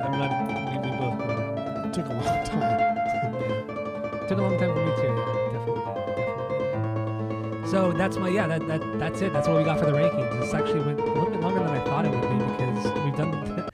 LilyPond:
\new Staff \with { instrumentName = "Nylon-string guitar" } { \time 3/4 \key d \minor \tempo 4 = 82 << { r32 g''32 g''32 g''32 r32 g''32 g''32 g''32 r32 g''32 g''32 g''32 r32 d''32 d''32 d''32 r32 e''32 e''32 e''32 r32 e''32 e''32 e''32 | r32 f''32 f''32 f''32 r32 f''32 f''32 f''32 r32 f''32 f''32 f''32 r32 c''32 c''32 c''32 r32 d''32 d''32 d''32 r32 d''32 d''32 d''32 | r32 c''32 c''32 c''32 r32 c''32 c''32 c''32 r32 c''32 c''32 c''32 r32 bes'32 bes'32 bes'32 r32 c''32 c''32 c''32 r32 c''32 c''32 c''32 | r32 cis''32 cis''32 cis''32 r32 cis''32 cis''32 cis''32 r32 cis''32 cis''32 cis''32 r32 cis''32 cis''32 cis''32 r32 cis''32 cis''32 cis''32 r32 cis''32 cis''32 cis''32 |
r32 d''32 d''32 d''32 r32 d''32 d''32 d''32 r32 d''32 d''32 d''32 r32 a'32 a'32 a'32 r32 bes'32 bes'32 bes'32 r32 bes'32 bes'32 bes'32 | r32 b'32 b'32 b'32 r32 b'32 b'32 b'32 r32 b'32 b'32 b'32 r32 b'32 b'32 b'32 r32 cis''32 cis''32 cis''32 r32 e''32 e''32 r32 | } \\ { cis8 a8 g8 a4 a8 | d8 a8 a8 a4 a8 | bes,8 bes8 bes8 bes8 g,8 bes8 | a,8 a8 e8 a4 a8 |
d8 a8 a8 a4 a8 | d8 gis8 gis8 gis4 gis8 | } >> }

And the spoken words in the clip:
I'm glad we we both grown out of that. It took a long time. yeah It took a long time for me too yeah definitely definitely did so that's my yeah that that that's it. That's what we got for the rankings. This actually went a little bit longer than i thought it would be because we've done